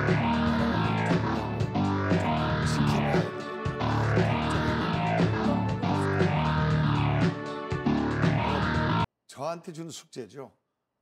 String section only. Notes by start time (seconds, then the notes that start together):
Already playing: A3 D4 F#4 A4 D5
0.22 D#3 A#3 D#4 A#4 D#5
0.70 F#3 A3 D4 F#4 A4
1.76 D3 G3 G4 D5
2.24 D#3 A#3 D#4 A#4 D#5
2.76 A3 D4 F#4 A4 D5
4.28 D#3 A#3 D#4 A#4 D#5
4.80 F#3 A3 D4 F#4 A4
5.83 D3 G3 G4 D5
6.33 D#3 A#3 D#4 A#4 D#5
6.84 A3 D4 F#4 A4 D5
8.37 D#3 A#3 D#4 A#4 D#5
8.87 F#3 A3 D4 F#4 A4